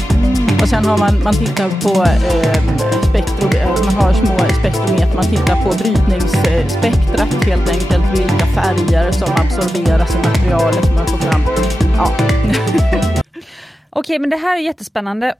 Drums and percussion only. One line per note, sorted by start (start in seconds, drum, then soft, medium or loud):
0.10 kick loud
0.10 closed hi-hat medium
0.10 high conga loud
0.10 low conga loud
0.10 shaker medium
0.24 shaker soft
0.35 shaker medium
0.48 finger snap medium
0.48 closed hi-hat soft
0.48 muted conga medium
0.48 high conga medium
0.48 low conga medium
0.48 shaker soft
0.59 finger snap loud
0.59 kick loud
0.59 closed hi-hat medium
0.59 shaker medium
0.73 low conga loud
0.73 shaker soft
0.84 closed hi-hat soft
0.84 shaker medium
0.97 closed hi-hat soft
0.97 high conga medium
0.97 shaker soft
1.08 kick loud
1.08 closed hi-hat medium
1.08 shaker medium
1.21 muted conga medium
1.21 shaker soft
1.32 closed hi-hat medium
1.32 high conga medium
1.32 shaker medium
1.45 closed hi-hat soft
1.45 low conga loud
1.45 shaker soft
1.56 finger snap loud
1.56 muted conga soft
1.56 shaker soft
1.71 shaker soft
1.81 closed hi-hat soft
1.81 high conga loud
1.81 shaker medium
1.88 closed hi-hat medium
1.94 closed hi-hat medium
1.94 muted conga medium
1.94 shaker soft
2.05 kick loud
2.05 closed hi-hat medium
2.05 crash medium
2.05 high conga loud
2.05 low conga loud
2.05 shaker medium
2.19 shaker soft
2.30 shaker medium
2.44 finger snap medium
2.44 closed hi-hat soft
2.44 muted conga medium
2.44 high conga medium
2.44 low conga medium
2.44 shaker soft
2.54 finger snap loud
2.54 kick loud
2.54 closed hi-hat medium
2.54 shaker medium
2.68 low conga loud
2.68 shaker soft
2.78 closed hi-hat soft
2.78 muted conga soft
2.78 shaker medium
2.92 closed hi-hat soft
2.92 high conga loud
2.92 shaker soft
3.03 kick loud
3.03 closed hi-hat medium
3.03 shaker medium
3.15 muted conga medium
3.15 shaker soft
3.27 closed hi-hat medium
3.27 shaker medium
3.41 closed hi-hat soft
3.41 high conga medium
3.41 low conga loud
3.41 shaker soft
3.52 finger snap loud
3.52 kick loud
3.52 muted conga soft
3.52 shaker soft
3.66 shaker soft
3.76 closed hi-hat soft
3.76 high conga loud
3.76 shaker loud
3.83 closed hi-hat medium
3.90 closed hi-hat medium
3.90 muted conga medium
3.90 shaker soft
4.00 kick loud
4.00 closed hi-hat medium
4.00 high conga loud
4.00 low conga loud
4.00 shaker medium
4.15 shaker soft
4.25 shaker loud
4.38 finger snap medium
4.38 closed hi-hat soft
4.38 muted conga medium
4.38 high conga loud
4.38 low conga medium
4.38 shaker soft
4.49 finger snap loud
4.49 kick loud
4.49 closed hi-hat medium
4.49 shaker medium
4.63 low conga loud
4.63 shaker soft
4.74 closed hi-hat soft
4.74 shaker medium
4.87 closed hi-hat soft
4.87 high conga loud
4.87 shaker soft
4.98 kick loud
4.98 closed hi-hat medium
4.98 shaker medium
5.12 muted conga medium
5.12 shaker soft
5.22 closed hi-hat medium
5.22 high conga medium
5.22 shaker loud
5.35 closed hi-hat soft
5.35 low conga loud
5.35 shaker soft
5.47 finger snap loud
5.47 kick loud
5.47 shaker medium
5.61 shaker soft
5.70 closed hi-hat soft
5.70 high conga loud
5.70 shaker loud
5.78 closed hi-hat medium
5.84 closed hi-hat soft
5.84 muted conga soft
5.84 shaker soft
5.94 kick loud
5.94 closed hi-hat medium
5.94 high conga loud
5.94 low conga loud
5.94 shaker medium
6.10 shaker soft
6.20 shaker loud
6.33 finger snap medium
6.33 closed hi-hat soft
6.33 muted conga medium
6.33 high conga loud
6.33 low conga medium
6.33 shaker soft
6.44 finger snap loud
6.44 kick loud
6.44 closed hi-hat medium
6.44 shaker medium
6.57 low conga loud
6.57 shaker soft
6.69 closed hi-hat soft
6.69 muted conga soft
6.69 shaker loud
6.82 closed hi-hat soft
6.82 high conga loud
6.82 shaker soft
6.93 kick loud
6.93 closed hi-hat medium
6.93 shaker medium
7.07 muted conga medium
7.07 shaker soft
7.18 closed hi-hat medium
7.18 shaker loud
7.31 closed hi-hat soft
7.31 high conga loud
7.31 low conga loud
7.31 shaker soft
7.42 finger snap loud
7.42 kick loud
7.42 shaker medium
7.56 shaker soft
7.66 closed hi-hat soft
7.66 high conga loud
7.66 shaker loud
7.73 closed hi-hat medium
7.80 closed hi-hat soft
7.80 muted conga soft
7.80 shaker soft
7.90 kick loud
7.90 closed hi-hat medium
7.90 high conga loud
7.90 low conga loud
7.90 shaker medium
8.05 shaker soft
8.16 shaker loud
8.29 finger snap medium
8.29 closed hi-hat soft
8.29 muted conga medium
8.29 high conga loud
8.29 low conga loud
8.29 shaker soft
8.39 finger snap loud
8.39 kick loud
8.39 closed hi-hat medium
8.39 shaker medium
8.53 low conga loud
8.53 shaker soft
8.64 closed hi-hat soft
8.64 shaker medium
8.78 closed hi-hat soft
8.78 high conga loud
8.78 shaker soft
8.88 kick loud
8.88 closed hi-hat medium
8.88 shaker medium
9.02 muted conga soft
9.02 shaker soft
9.12 closed hi-hat medium
9.12 high conga medium
9.12 shaker loud
9.26 closed hi-hat soft
9.26 low conga loud
9.26 shaker soft
9.37 finger snap loud
9.37 kick loud
9.37 shaker medium
9.51 shaker soft
9.61 closed hi-hat soft
9.61 high conga loud
9.61 shaker loud
9.68 closed hi-hat soft
9.74 closed hi-hat soft
9.74 muted conga soft
9.74 shaker soft
9.85 kick loud
9.85 closed hi-hat medium
9.85 high conga loud
9.85 low conga loud
9.85 shaker medium
10.00 shaker soft
10.10 shaker loud
10.23 finger snap medium
10.23 closed hi-hat soft
10.23 muted conga medium
10.23 high conga medium
10.23 low conga medium
10.23 shaker soft
10.34 finger snap loud
10.34 kick loud
10.34 closed hi-hat medium
10.34 shaker medium
10.47 low conga loud
10.47 shaker soft
10.59 closed hi-hat soft
10.59 muted conga soft
10.59 shaker medium
10.72 closed hi-hat soft
10.72 high conga loud
10.72 shaker soft
10.83 kick loud
10.83 closed hi-hat medium
10.83 shaker medium
10.97 muted conga medium
10.97 shaker soft
11.07 closed hi-hat medium
11.07 shaker medium
11.20 closed hi-hat soft
11.20 high conga medium
11.20 low conga loud
11.20 shaker soft
11.32 finger snap loud
11.32 kick loud
11.32 shaker medium
11.46 shaker soft
11.56 closed hi-hat soft
11.56 high conga loud
11.56 shaker medium
11.63 closed hi-hat medium
11.70 closed hi-hat soft
11.70 muted conga soft
11.70 shaker soft
11.81 kick loud
11.81 closed hi-hat medium
11.81 high conga loud
11.81 low conga medium
11.81 shaker medium
11.95 shaker soft
12.05 shaker medium
12.19 finger snap medium
12.19 closed hi-hat soft
12.19 muted conga medium
12.19 high conga medium
12.19 low conga loud
12.19 shaker soft
12.29 finger snap loud
12.29 kick loud
12.29 closed hi-hat medium
12.29 shaker medium
12.43 low conga medium
12.43 shaker soft
12.54 closed hi-hat soft
12.54 shaker medium
12.67 closed hi-hat soft
12.67 high conga loud
12.67 shaker soft
12.78 kick loud
12.78 closed hi-hat medium
12.78 shaker medium
12.92 muted conga medium
12.92 shaker soft
13.02 closed hi-hat medium
13.02 high conga medium
13.02 shaker medium
13.16 closed hi-hat soft
13.16 low conga loud
13.16 shaker soft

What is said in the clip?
Mm. Och sen har man, man tittar på eh, spektrum, eh, man har små spektrometer, man tittar på brytningsspektrat helt enkelt, vilka färger som absorberas i materialet som man får fram. Ja. Okej men det här är jättespännande.